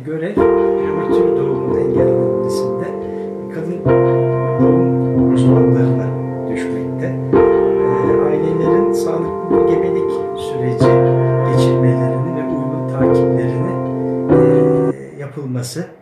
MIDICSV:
0, 0, Header, 1, 2, 480
1, 0, Start_track
1, 0, Key_signature, -2, "minor"
1, 0, Tempo, 869565
1, 206, Time_signature, 4, 2, 24, 8
1, 8234, End_track
2, 0, Start_track
2, 0, Title_t, "Felt piano"
2, 0, Program_c, 0, 0
2, 202, Note_on_c, 0, 55, 91
2, 209, Note_on_c, 0, 65, 91
2, 218, Note_on_c, 0, 69, 83
2, 223, Note_on_c, 0, 70, 109
2, 300, Control_c, 0, 64, 127
2, 433, Note_off_c, 0, 55, 0
2, 437, Note_off_c, 0, 65, 0
2, 441, Note_off_c, 0, 69, 0
2, 444, Note_off_c, 0, 70, 0
2, 602, Note_on_c, 0, 55, 80
2, 611, Note_on_c, 0, 65, 72
2, 617, Note_on_c, 0, 69, 76
2, 622, Note_on_c, 0, 70, 84
2, 822, Note_off_c, 0, 55, 0
2, 826, Note_off_c, 0, 65, 0
2, 830, Note_off_c, 0, 69, 0
2, 832, Note_off_c, 0, 70, 0
2, 926, Note_on_c, 0, 55, 66
2, 932, Note_on_c, 0, 65, 52
2, 939, Note_on_c, 0, 69, 62
2, 945, Note_on_c, 0, 70, 73
2, 1024, Note_off_c, 0, 55, 0
2, 1027, Note_off_c, 0, 65, 0
2, 1031, Note_off_c, 0, 69, 0
2, 1034, Note_off_c, 0, 70, 0
2, 1079, Note_on_c, 0, 55, 76
2, 1087, Note_on_c, 0, 65, 69
2, 1091, Note_on_c, 0, 69, 66
2, 1098, Note_on_c, 0, 72, 82
2, 1643, Note_off_c, 0, 55, 0
2, 1647, Note_off_c, 0, 65, 0
2, 1649, Note_off_c, 0, 69, 0
2, 1652, Note_off_c, 0, 72, 0
2, 2126, Note_on_c, 0, 48, 91
2, 2133, Control_c, 0, 64, 0
2, 2133, Note_on_c, 0, 60, 88
2, 2139, Note_on_c, 0, 65, 86
2, 2146, Note_on_c, 0, 70, 112
2, 2223, Control_c, 0, 64, 127
2, 2355, Note_off_c, 0, 48, 0
2, 2359, Note_off_c, 0, 60, 0
2, 2362, Note_off_c, 0, 65, 0
2, 2365, Note_off_c, 0, 70, 0
2, 2530, Note_on_c, 0, 48, 75
2, 2537, Note_on_c, 0, 60, 74
2, 2543, Note_on_c, 0, 65, 70
2, 2552, Note_on_c, 0, 70, 89
2, 2746, Note_off_c, 0, 48, 0
2, 2749, Note_off_c, 0, 60, 0
2, 2753, Note_off_c, 0, 65, 0
2, 2757, Note_off_c, 0, 70, 0
2, 2842, Note_on_c, 0, 48, 66
2, 2850, Note_on_c, 0, 60, 51
2, 2857, Note_on_c, 0, 65, 60
2, 2862, Note_on_c, 0, 70, 76
2, 2942, Note_off_c, 0, 48, 0
2, 2946, Note_off_c, 0, 60, 0
2, 2949, Note_off_c, 0, 65, 0
2, 2952, Note_off_c, 0, 70, 0
2, 3011, Note_on_c, 0, 48, 75
2, 3018, Note_on_c, 0, 60, 69
2, 3025, Note_on_c, 0, 65, 67
2, 3030, Note_on_c, 0, 69, 73
2, 3041, Note_off_c, 0, 69, 0
2, 3068, Note_on_c, 0, 70, 89
2, 3569, Note_off_c, 0, 48, 0
2, 3572, Note_off_c, 0, 60, 0
2, 3576, Note_off_c, 0, 65, 0
2, 3597, Note_off_c, 0, 70, 0
2, 4045, Note_on_c, 0, 55, 112
2, 4054, Control_c, 0, 64, 0
2, 4054, Note_on_c, 0, 65, 95
2, 4060, Note_on_c, 0, 69, 107
2, 4065, Note_on_c, 0, 70, 115
2, 4138, Control_c, 0, 64, 127
2, 4275, Note_off_c, 0, 55, 0
2, 4279, Note_off_c, 0, 65, 0
2, 4282, Note_off_c, 0, 69, 0
2, 4285, Note_off_c, 0, 70, 0
2, 4437, Note_on_c, 0, 55, 79
2, 4444, Note_on_c, 0, 65, 68
2, 4452, Note_on_c, 0, 69, 72
2, 4458, Note_on_c, 0, 70, 83
2, 4660, Note_off_c, 0, 55, 0
2, 4663, Note_off_c, 0, 65, 0
2, 4667, Note_off_c, 0, 69, 0
2, 4670, Note_off_c, 0, 70, 0
2, 4766, Note_on_c, 0, 55, 74
2, 4774, Note_on_c, 0, 65, 75
2, 4780, Note_on_c, 0, 69, 65
2, 4787, Note_on_c, 0, 70, 87
2, 5084, Note_off_c, 0, 55, 0
2, 5087, Note_off_c, 0, 65, 0
2, 5091, Note_off_c, 0, 69, 0
2, 5094, Note_off_c, 0, 70, 0
2, 5245, Note_on_c, 0, 55, 83
2, 5253, Note_on_c, 0, 65, 73
2, 5258, Note_on_c, 0, 69, 80
2, 5264, Note_on_c, 0, 70, 87
2, 5704, Note_off_c, 0, 55, 0
2, 5708, Note_off_c, 0, 65, 0
2, 5710, Note_off_c, 0, 69, 0
2, 5713, Note_off_c, 0, 70, 0
2, 5963, Note_on_c, 0, 48, 115
2, 5972, Note_on_c, 0, 60, 99
2, 5973, Control_c, 0, 64, 0
2, 5980, Note_on_c, 0, 65, 99
2, 5984, Note_on_c, 0, 70, 112
2, 6083, Control_c, 0, 64, 127
2, 6194, Note_off_c, 0, 48, 0
2, 6198, Note_off_c, 0, 60, 0
2, 6202, Note_off_c, 0, 65, 0
2, 6204, Note_off_c, 0, 70, 0
2, 6366, Note_on_c, 0, 48, 83
2, 6373, Note_on_c, 0, 60, 67
2, 6378, Note_on_c, 0, 65, 66
2, 6388, Note_on_c, 0, 70, 85
2, 6875, Note_off_c, 0, 48, 0
2, 6878, Note_off_c, 0, 60, 0
2, 6881, Note_off_c, 0, 65, 0
2, 6885, Note_off_c, 0, 70, 0
2, 7173, Note_on_c, 0, 48, 71
2, 7179, Note_on_c, 0, 60, 80
2, 7187, Note_on_c, 0, 65, 72
2, 7193, Note_on_c, 0, 69, 74
2, 7227, Note_off_c, 0, 69, 0
2, 7229, Note_on_c, 0, 70, 86
2, 7628, Note_off_c, 0, 48, 0
2, 7631, Note_off_c, 0, 60, 0
2, 7635, Note_off_c, 0, 65, 0
2, 7656, Note_off_c, 0, 70, 0
2, 7887, Note_on_c, 0, 51, 106
2, 7891, Note_on_c, 0, 61, 88
2, 7894, Control_c, 0, 64, 0
2, 7898, Note_on_c, 0, 66, 96
2, 7902, Note_on_c, 0, 67, 101
2, 7907, Note_on_c, 0, 71, 108
2, 7998, Control_c, 0, 64, 127
2, 8116, Note_off_c, 0, 51, 0
2, 8118, Note_off_c, 0, 61, 0
2, 8121, Note_off_c, 0, 66, 0
2, 8123, Note_off_c, 0, 67, 0
2, 8126, Note_off_c, 0, 71, 0
2, 8234, End_track
0, 0, End_of_file